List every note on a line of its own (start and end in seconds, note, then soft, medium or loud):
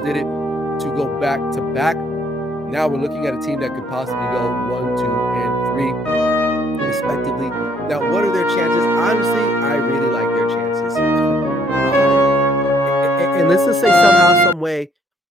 0.03 3.75 D#2 medium
0.03 3.02 A#2 medium
0.03 3.03 D#3 medium
0.03 0.91 A#3 medium
0.03 0.91 D#4 medium
0.03 3.06 G4 medium
1.04 1.51 A#3 medium
1.55 2.02 G3 medium
2.07 2.78 G3 medium
2.82 3.05 A#3 medium
3.05 3.53 D#3 medium
3.05 3.53 D#4 medium
3.05 3.53 D#5 medium
3.56 3.83 C3 medium
3.56 4.04 F3 medium
3.56 3.80 C4 medium
3.56 3.80 C5 medium
3.82 4.06 A#2 medium
3.82 4.08 A#3 medium
3.82 4.08 A#4 medium
4.06 4.78 B1 medium
4.06 4.62 B2 medium
4.06 4.78 B3 medium
4.06 4.78 B4 medium
4.79 6.02 B1 medium
4.79 6.01 B2 medium
4.79 6.02 B3 medium
4.79 6.02 B4 medium
6.04 6.75 D#2 medium
6.04 6.74 D#3 medium
6.04 6.75 D#4 medium
6.04 6.61 D#5 loud
6.78 6.91 C#2 medium
6.78 6.90 C#3 medium
6.78 6.90 C#4 medium
6.78 7.01 C#5 medium
7.03 7.49 B1 medium
7.03 7.49 B2 medium
7.03 7.50 B3 medium
7.03 7.49 B4 medium
7.51 7.64 A#1 medium
7.51 7.76 A#2 medium
7.51 7.64 A#3 medium
7.51 7.75 A#4 medium
7.76 8.01 G#1 medium
7.76 8.00 G#2 medium
7.76 7.89 G#3 medium
7.76 7.87 G#4 medium
8.00 10.65 A#1 medium
8.00 10.91 A#2 medium
8.00 10.93 A#3 medium
8.00 10.91 A#4 loud
10.95 11.41 D#2 medium
10.95 11.45 D#3 medium
10.95 11.41 D#4 loud
10.95 11.40 D#5 loud
11.43 11.67 C#2 medium
11.43 11.68 C#3 medium
11.43 11.56 C#4 medium
11.43 11.68 C#5 medium
11.67 11.91 C2 medium
11.67 11.92 C3 medium
11.67 11.91 C4 medium
11.67 11.92 C5 loud
11.91 12.72 C#2 medium
11.91 12.60 C#4 medium
11.91 12.60 C#5 loud
11.96 12.62 C#3 medium
12.64 13.82 C#3 medium
12.64 13.80 C#4 medium
12.64 13.80 C#5 loud
13.82 14.53 G#1 medium
13.82 14.52 F4 medium
13.82 14.53 F5 loud
13.87 14.53 F3 loud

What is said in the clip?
did it to go back to back. Now we're looking at a team that can possibly go one, two, and three, respectively. Now, what are their chances? Honestly, I really like their chances. um, and let's just say somehow, some way,